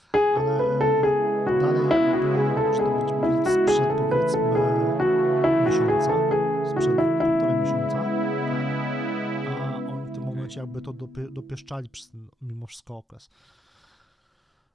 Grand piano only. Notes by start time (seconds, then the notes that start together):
0.14 G#4
0.37 A4
0.59 B4
0.81 A4
1.03 G#4
1.47 F#4
1.91 E4
2.13 F#4
2.35 G#4
2.57 A4
2.79 G#4
3.23 E4
3.46 F#4
3.68 G#4
3.90 A4
4.11 B4
4.34 A4
4.55 G#4
5.00 F#4
5.44 E4
5.66 F#4
5.88 G#4
6.09 A4
6.31 G#4
6.76 F#4
6.98 E4
7.20 E4